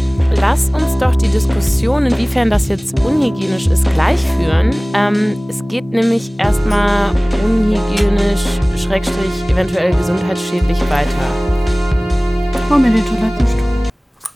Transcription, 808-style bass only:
0, 0, Header, 1, 2, 480
1, 0, Start_track
1, 0, Tempo, 869565
1, 1637, Time_signature, 4, 2, 24, 8
1, 7672, End_track
2, 0, Start_track
2, 0, Title_t, "808-style bass"
2, 0, Program_c, 0, 38
2, 0, Note_on_c, 0, 36, 94
2, 69, Note_off_c, 0, 36, 0
2, 98, Note_on_c, 0, 36, 88
2, 550, Note_off_c, 0, 36, 0
2, 578, Note_on_c, 0, 36, 90
2, 1510, Note_off_c, 0, 36, 0
2, 2016, Note_on_c, 0, 36, 90
2, 2469, Note_off_c, 0, 36, 0
2, 2496, Note_on_c, 0, 36, 94
2, 2586, Note_off_c, 0, 36, 0
2, 3556, Note_on_c, 0, 29, 91
2, 3908, Note_off_c, 0, 29, 0
2, 3933, Note_on_c, 0, 29, 89
2, 4388, Note_off_c, 0, 29, 0
2, 4417, Note_on_c, 0, 29, 87
2, 5349, Note_off_c, 0, 29, 0
2, 5856, Note_on_c, 0, 29, 86
2, 6309, Note_off_c, 0, 29, 0
2, 6337, Note_on_c, 0, 29, 98
2, 6426, Note_off_c, 0, 29, 0
2, 6441, Note_on_c, 0, 29, 80
2, 6560, Note_off_c, 0, 29, 0
2, 6681, Note_on_c, 0, 29, 83
2, 7380, Note_off_c, 0, 29, 0
2, 7398, Note_on_c, 0, 32, 92
2, 7672, Note_off_c, 0, 32, 0
2, 7672, End_track
0, 0, End_of_file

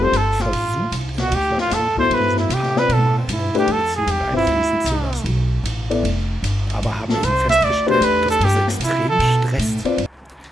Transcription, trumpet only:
0, 0, Header, 1, 2, 480
1, 0, Start_track
1, 0, Tempo, 393701
1, 1609, Time_signature, 4, 2, 24, 8
1, 12266, End_track
2, 0, Start_track
2, 0, Title_t, "Trumpet"
2, 0, Program_c, 0, 56
2, 42, Note_on_c, 0, 72, 95
2, 203, Note_on_c, 0, 69, 82
2, 221, Note_off_c, 0, 72, 0
2, 508, Note_on_c, 0, 65, 85
2, 526, Note_off_c, 0, 69, 0
2, 1141, Note_off_c, 0, 65, 0
2, 1466, Note_on_c, 0, 66, 89
2, 1645, Note_on_c, 0, 67, 92
2, 1664, Note_off_c, 0, 66, 0
2, 1943, Note_off_c, 0, 67, 0
2, 1950, Note_on_c, 0, 65, 88
2, 2118, Note_on_c, 0, 69, 83
2, 2136, Note_off_c, 0, 65, 0
2, 2419, Note_off_c, 0, 69, 0
2, 2428, Note_on_c, 0, 72, 105
2, 2611, Note_on_c, 0, 71, 93
2, 2629, Note_off_c, 0, 72, 0
2, 2905, Note_off_c, 0, 71, 0
2, 2914, Note_on_c, 0, 64, 69
2, 3089, Note_on_c, 0, 67, 86
2, 3107, Note_off_c, 0, 64, 0
2, 3395, Note_on_c, 0, 71, 103
2, 3413, Note_off_c, 0, 67, 0
2, 3575, Note_on_c, 0, 69, 90
2, 3593, Note_off_c, 0, 71, 0
2, 3867, Note_off_c, 0, 69, 0
2, 3883, Note_on_c, 0, 60, 53
2, 4042, Note_on_c, 0, 64, 71
2, 4060, Note_off_c, 0, 60, 0
2, 4340, Note_off_c, 0, 64, 0
2, 4367, Note_on_c, 0, 67, 96
2, 4532, Note_on_c, 0, 69, 97
2, 4551, Note_off_c, 0, 67, 0
2, 4820, Note_off_c, 0, 69, 0
2, 4827, Note_on_c, 0, 68, 88
2, 5007, Note_on_c, 0, 67, 79
2, 5026, Note_off_c, 0, 68, 0
2, 5303, Note_off_c, 0, 67, 0
2, 5321, Note_on_c, 0, 64, 93
2, 6379, Note_off_c, 0, 64, 0
2, 8678, Note_on_c, 0, 69, 85
2, 8833, Note_on_c, 0, 72, 96
2, 8851, Note_off_c, 0, 69, 0
2, 9136, Note_off_c, 0, 72, 0
2, 9142, Note_on_c, 0, 76, 122
2, 9312, Note_on_c, 0, 74, 99
2, 9331, Note_off_c, 0, 76, 0
2, 9616, Note_off_c, 0, 74, 0
2, 9623, Note_on_c, 0, 72, 104
2, 9802, Note_on_c, 0, 71, 93
2, 9821, Note_off_c, 0, 72, 0
2, 10101, Note_off_c, 0, 71, 0
2, 10122, Note_on_c, 0, 69, 97
2, 10294, Note_on_c, 0, 67, 84
2, 10313, Note_off_c, 0, 69, 0
2, 10588, Note_off_c, 0, 67, 0
2, 10601, Note_on_c, 0, 59, 46
2, 10763, Note_on_c, 0, 64, 84
2, 10782, Note_off_c, 0, 59, 0
2, 11062, Note_off_c, 0, 64, 0
2, 11084, Note_on_c, 0, 69, 99
2, 11513, Note_off_c, 0, 69, 0
2, 12266, End_track
0, 0, End_of_file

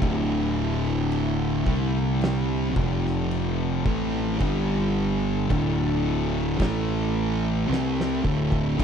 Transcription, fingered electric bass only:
0, 0, Header, 1, 2, 480
1, 0, Start_track
1, 0, Key_signature, -1, "minor"
1, 0, Tempo, 1096892
1, 7, Time_signature, 4, 2, 24, 8
1, 3864, End_track
2, 0, Start_track
2, 0, Title_t, "Fingered electric bass"
2, 0, Program_c, 0, 33
2, 9, Note_on_c, 0, 26, 95
2, 710, Note_off_c, 0, 26, 0
2, 727, Note_on_c, 0, 36, 101
2, 1189, Note_off_c, 0, 36, 0
2, 1210, Note_on_c, 0, 29, 89
2, 1670, Note_off_c, 0, 29, 0
2, 1687, Note_on_c, 0, 33, 93
2, 1910, Note_off_c, 0, 33, 0
2, 1927, Note_on_c, 0, 31, 96
2, 2389, Note_off_c, 0, 31, 0
2, 2408, Note_on_c, 0, 26, 99
2, 2869, Note_off_c, 0, 26, 0
2, 2887, Note_on_c, 0, 33, 92
2, 3348, Note_off_c, 0, 33, 0
2, 3366, Note_on_c, 0, 36, 102
2, 3589, Note_off_c, 0, 36, 0
2, 3607, Note_on_c, 0, 26, 86
2, 3830, Note_off_c, 0, 26, 0
2, 3846, Note_on_c, 0, 26, 106
2, 3864, Note_off_c, 0, 26, 0
2, 3864, End_track
0, 0, End_of_file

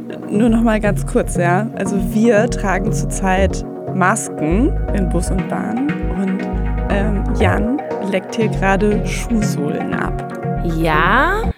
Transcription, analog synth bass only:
0, 0, Header, 1, 2, 480
1, 0, Start_track
1, 0, Tempo, 504202
1, 86, Time_signature, 4, 2, 24, 8
1, 10960, End_track
2, 0, Start_track
2, 0, Title_t, "Analog synth bass"
2, 0, Program_c, 0, 38
2, 453, Note_on_c, 0, 27, 92
2, 770, Note_off_c, 0, 27, 0
2, 806, Note_on_c, 0, 27, 94
2, 1132, Note_off_c, 0, 27, 0
2, 1172, Note_on_c, 0, 27, 90
2, 1263, Note_off_c, 0, 27, 0
2, 1892, Note_on_c, 0, 27, 84
2, 1983, Note_off_c, 0, 27, 0
2, 2372, Note_on_c, 0, 27, 101
2, 2690, Note_off_c, 0, 27, 0
2, 2726, Note_on_c, 0, 27, 97
2, 3206, Note_on_c, 0, 39, 80
2, 3220, Note_off_c, 0, 27, 0
2, 3307, Note_off_c, 0, 39, 0
2, 3332, Note_on_c, 0, 27, 83
2, 3424, Note_off_c, 0, 27, 0
2, 4292, Note_on_c, 0, 32, 100
2, 4610, Note_off_c, 0, 32, 0
2, 4646, Note_on_c, 0, 32, 92
2, 4972, Note_off_c, 0, 32, 0
2, 5012, Note_on_c, 0, 32, 97
2, 5103, Note_off_c, 0, 32, 0
2, 5732, Note_on_c, 0, 32, 90
2, 5823, Note_off_c, 0, 32, 0
2, 6212, Note_on_c, 0, 32, 97
2, 6530, Note_off_c, 0, 32, 0
2, 6566, Note_on_c, 0, 32, 100
2, 7046, Note_on_c, 0, 44, 83
2, 7060, Note_off_c, 0, 32, 0
2, 7147, Note_off_c, 0, 44, 0
2, 7172, Note_on_c, 0, 32, 83
2, 7264, Note_off_c, 0, 32, 0
2, 8132, Note_on_c, 0, 27, 96
2, 8450, Note_off_c, 0, 27, 0
2, 8486, Note_on_c, 0, 27, 90
2, 8812, Note_off_c, 0, 27, 0
2, 8852, Note_on_c, 0, 27, 96
2, 8943, Note_off_c, 0, 27, 0
2, 9572, Note_on_c, 0, 27, 87
2, 9663, Note_off_c, 0, 27, 0
2, 10052, Note_on_c, 0, 27, 99
2, 10370, Note_off_c, 0, 27, 0
2, 10406, Note_on_c, 0, 27, 92
2, 10886, Note_on_c, 0, 39, 82
2, 10900, Note_off_c, 0, 27, 0
2, 10960, Note_off_c, 0, 39, 0
2, 10960, End_track
0, 0, End_of_file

